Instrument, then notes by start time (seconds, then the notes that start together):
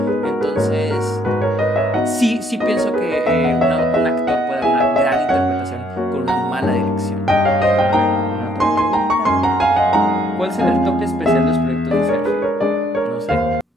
grand piano
Already playing: G#3 B3 D#4
0.07 G#4 B4
0.23 F#4 A#4
0.41 G#4 B4
0.56 G#2 A#3 C#4 F#4 A#4 C#5
0.90 F#4 A#4
1.25 G#2 F#4 B4
1.42 A#4 C#5
1.59 B4 D#5
1.76 C#5 E5
1.94 B3 D#4 F#4 D#5 F#5
2.60 B3 D#4 F#4 B4 D#5
2.77 A#4 C#5
2.94 G#4 B4
3.12 B4 D#5
3.26 E2 B4 E5
3.44 D#5 F#5
3.61 C#5 E5
3.78 B4 D#5
3.94 B3 E4 G#4 B4 E5
4.27 D#5 F#5
4.62 B3 E4 G#4 E5 G#5
4.80 C#5 E5
4.96 C#5 E5
5.12 D#5 F#5
5.29 F#2 C#5 F#5
5.96 A#3 C#4 F#4
6.28 F#5 A#5
6.62 G2 A#3 C#4 D#4
7.28 G2 D#5 G5
7.45 C#5 F5
7.62 C5 D#5
7.79 D#5 G5
7.93 A#3 D#4 G5 A#5
8.60 A#3 D#4 G#5 C6
8.77 G#5 C6
8.93 G5 A#5
9.10 A#5 C#6
9.25 F#2 G#5 C6
9.43 F#5 A#5
9.60 F5 G#5
9.76 D#5 F#5
9.93 G#3 D#4 F#5 A#5
10.59 F2 G#3 C#4 F4 F5 G#5
11.26 E2 G#4 E5
11.91 G#3 D4 G#4 D5
12.09 A#4 C#5
12.25 G#4 B4
12.42 A#4 C#5
12.60 G#3 D4 G#4 D5
12.95 A#4 C#5
13.29 D#2 C5 F5